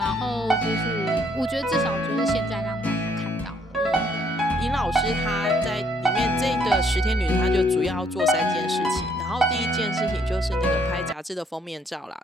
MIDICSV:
0, 0, Header, 1, 4, 480
1, 0, Start_track
1, 0, Tempo, 557103
1, 48, Time_signature, 4, 2, 24, 8
1, 9585, End_track
2, 0, Start_track
2, 0, Title_t, "Upright piano"
2, 0, Program_c, 0, 0
2, 0, Note_on_c, 0, 81, 107
2, 433, Note_on_c, 0, 78, 99
2, 455, Note_off_c, 0, 81, 0
2, 923, Note_on_c, 0, 76, 99
2, 932, Note_off_c, 0, 78, 0
2, 1402, Note_on_c, 0, 71, 85
2, 1417, Note_off_c, 0, 76, 0
2, 1484, Note_on_c, 0, 73, 95
2, 1490, Note_off_c, 0, 71, 0
2, 1879, Note_on_c, 0, 76, 85
2, 1891, Note_off_c, 0, 73, 0
2, 1952, Note_off_c, 0, 76, 0
2, 1965, Note_on_c, 0, 76, 88
2, 2719, Note_off_c, 0, 76, 0
2, 3228, Note_on_c, 0, 73, 83
2, 3319, Note_off_c, 0, 73, 0
2, 3319, Note_on_c, 0, 76, 82
2, 3391, Note_on_c, 0, 78, 84
2, 3407, Note_off_c, 0, 76, 0
2, 3783, Note_on_c, 0, 80, 92
2, 3805, Note_off_c, 0, 78, 0
2, 4270, Note_on_c, 0, 78, 95
2, 4286, Note_off_c, 0, 80, 0
2, 4688, Note_on_c, 0, 75, 81
2, 4724, Note_off_c, 0, 78, 0
2, 4736, Note_on_c, 0, 76, 96
2, 4745, Note_off_c, 0, 75, 0
2, 5193, Note_off_c, 0, 76, 0
2, 5216, Note_on_c, 0, 78, 95
2, 5301, Note_on_c, 0, 80, 99
2, 5316, Note_off_c, 0, 78, 0
2, 5691, Note_on_c, 0, 83, 100
2, 5719, Note_off_c, 0, 80, 0
2, 5734, Note_off_c, 0, 83, 0
2, 5786, Note_on_c, 0, 78, 102
2, 6550, Note_off_c, 0, 78, 0
2, 7060, Note_on_c, 0, 75, 88
2, 7137, Note_on_c, 0, 78, 95
2, 7155, Note_off_c, 0, 75, 0
2, 7227, Note_off_c, 0, 78, 0
2, 7229, Note_on_c, 0, 80, 89
2, 7624, Note_on_c, 0, 83, 115
2, 7644, Note_off_c, 0, 80, 0
2, 8109, Note_on_c, 0, 78, 104
2, 8126, Note_off_c, 0, 83, 0
2, 8591, Note_on_c, 0, 76, 97
2, 8609, Note_off_c, 0, 78, 0
2, 9064, Note_on_c, 0, 71, 78
2, 9090, Note_off_c, 0, 76, 0
2, 9160, Note_off_c, 0, 71, 0
2, 9162, Note_on_c, 0, 73, 87
2, 9550, Note_on_c, 0, 76, 85
2, 9570, Note_off_c, 0, 73, 0
2, 9585, Note_off_c, 0, 76, 0
2, 9585, End_track
3, 0, Start_track
3, 0, Title_t, "Steel-string acoustic guitar"
3, 0, Program_c, 1, 25
3, 47, Note_on_c, 1, 45, 91
3, 526, Note_on_c, 1, 52, 88
3, 529, Note_on_c, 1, 57, 84
3, 536, Note_on_c, 1, 61, 84
3, 539, Note_on_c, 1, 64, 95
3, 973, Note_off_c, 1, 45, 0
3, 989, Note_off_c, 1, 52, 0
3, 991, Note_off_c, 1, 57, 0
3, 995, Note_off_c, 1, 61, 0
3, 996, Note_off_c, 1, 64, 0
3, 1007, Note_on_c, 1, 40, 97
3, 1486, Note_on_c, 1, 52, 90
3, 1488, Note_on_c, 1, 57, 83
3, 1493, Note_on_c, 1, 61, 84
3, 1499, Note_on_c, 1, 64, 92
3, 1783, Note_off_c, 1, 52, 0
3, 1784, Note_off_c, 1, 57, 0
3, 1786, Note_off_c, 1, 61, 0
3, 1789, Note_off_c, 1, 64, 0
3, 1799, Note_on_c, 1, 64, 65
3, 1814, Note_on_c, 1, 61, 52
3, 1932, Note_off_c, 1, 40, 0
3, 1961, Note_off_c, 1, 64, 0
3, 1965, Note_on_c, 1, 45, 95
3, 1969, Note_off_c, 1, 61, 0
3, 2441, Note_on_c, 1, 52, 86
3, 2448, Note_on_c, 1, 57, 83
3, 2453, Note_on_c, 1, 61, 94
3, 2459, Note_on_c, 1, 64, 99
3, 2891, Note_off_c, 1, 45, 0
3, 2906, Note_off_c, 1, 52, 0
3, 2910, Note_off_c, 1, 57, 0
3, 2912, Note_off_c, 1, 61, 0
3, 2915, Note_off_c, 1, 64, 0
3, 2922, Note_on_c, 1, 40, 83
3, 3397, Note_on_c, 1, 52, 84
3, 3402, Note_on_c, 1, 57, 88
3, 3410, Note_on_c, 1, 61, 87
3, 3415, Note_on_c, 1, 64, 91
3, 3849, Note_off_c, 1, 40, 0
3, 3864, Note_off_c, 1, 52, 0
3, 3866, Note_off_c, 1, 57, 0
3, 3870, Note_off_c, 1, 61, 0
3, 3873, Note_off_c, 1, 64, 0
3, 3877, Note_on_c, 1, 40, 99
3, 4357, Note_on_c, 1, 52, 89
3, 4362, Note_on_c, 1, 56, 90
3, 4368, Note_on_c, 1, 59, 88
3, 4371, Note_on_c, 1, 64, 99
3, 4806, Note_off_c, 1, 40, 0
3, 4824, Note_off_c, 1, 52, 0
3, 4826, Note_off_c, 1, 56, 0
3, 4829, Note_off_c, 1, 59, 0
3, 4831, Note_off_c, 1, 64, 0
3, 4839, Note_on_c, 1, 47, 92
3, 5311, Note_on_c, 1, 52, 89
3, 5321, Note_on_c, 1, 56, 90
3, 5322, Note_on_c, 1, 59, 94
3, 5327, Note_on_c, 1, 64, 107
3, 5613, Note_off_c, 1, 64, 0
3, 5614, Note_off_c, 1, 52, 0
3, 5619, Note_off_c, 1, 56, 0
3, 5620, Note_off_c, 1, 59, 0
3, 5623, Note_on_c, 1, 64, 61
3, 5638, Note_on_c, 1, 59, 49
3, 5768, Note_off_c, 1, 47, 0
3, 5792, Note_off_c, 1, 64, 0
3, 5800, Note_off_c, 1, 59, 0
3, 6269, Note_on_c, 1, 54, 77
3, 6276, Note_on_c, 1, 59, 92
3, 6284, Note_on_c, 1, 63, 90
3, 6285, Note_on_c, 1, 66, 98
3, 6740, Note_off_c, 1, 54, 0
3, 6743, Note_off_c, 1, 59, 0
3, 6747, Note_off_c, 1, 63, 0
3, 6748, Note_off_c, 1, 66, 0
3, 6760, Note_on_c, 1, 42, 84
3, 7238, Note_on_c, 1, 54, 76
3, 7241, Note_on_c, 1, 59, 88
3, 7248, Note_on_c, 1, 63, 98
3, 7254, Note_on_c, 1, 66, 96
3, 7688, Note_off_c, 1, 42, 0
3, 7705, Note_off_c, 1, 54, 0
3, 7706, Note_off_c, 1, 59, 0
3, 7709, Note_off_c, 1, 63, 0
3, 7712, Note_off_c, 1, 66, 0
3, 7717, Note_on_c, 1, 40, 93
3, 8200, Note_on_c, 1, 52, 82
3, 8204, Note_on_c, 1, 56, 90
3, 8209, Note_on_c, 1, 59, 88
3, 8214, Note_on_c, 1, 64, 92
3, 8647, Note_off_c, 1, 40, 0
3, 8665, Note_off_c, 1, 52, 0
3, 8667, Note_off_c, 1, 56, 0
3, 8670, Note_off_c, 1, 59, 0
3, 8673, Note_off_c, 1, 64, 0
3, 8683, Note_on_c, 1, 47, 82
3, 9160, Note_on_c, 1, 52, 87
3, 9164, Note_on_c, 1, 56, 92
3, 9169, Note_on_c, 1, 59, 88
3, 9174, Note_on_c, 1, 64, 90
3, 9585, Note_off_c, 1, 47, 0
3, 9585, Note_off_c, 1, 52, 0
3, 9585, Note_off_c, 1, 56, 0
3, 9585, Note_off_c, 1, 59, 0
3, 9585, Note_off_c, 1, 64, 0
3, 9585, End_track
4, 0, Start_track
4, 0, Title_t, "Upright bass"
4, 0, Program_c, 2, 32
4, 44, Note_on_c, 2, 33, 98
4, 732, Note_off_c, 2, 33, 0
4, 1008, Note_on_c, 2, 28, 83
4, 1694, Note_off_c, 2, 28, 0
4, 1969, Note_on_c, 2, 33, 96
4, 2654, Note_off_c, 2, 33, 0
4, 2922, Note_on_c, 2, 32, 77
4, 3331, Note_off_c, 2, 32, 0
4, 3405, Note_on_c, 2, 30, 79
4, 3813, Note_off_c, 2, 30, 0
4, 3881, Note_on_c, 2, 28, 99
4, 4569, Note_off_c, 2, 28, 0
4, 4838, Note_on_c, 2, 32, 74
4, 5249, Note_off_c, 2, 32, 0
4, 5319, Note_on_c, 2, 33, 92
4, 5729, Note_off_c, 2, 33, 0
4, 5799, Note_on_c, 2, 35, 96
4, 6488, Note_off_c, 2, 35, 0
4, 6759, Note_on_c, 2, 42, 77
4, 7448, Note_off_c, 2, 42, 0
4, 7714, Note_on_c, 2, 40, 104
4, 8404, Note_off_c, 2, 40, 0
4, 8674, Note_on_c, 2, 35, 74
4, 9364, Note_off_c, 2, 35, 0
4, 9585, End_track
0, 0, End_of_file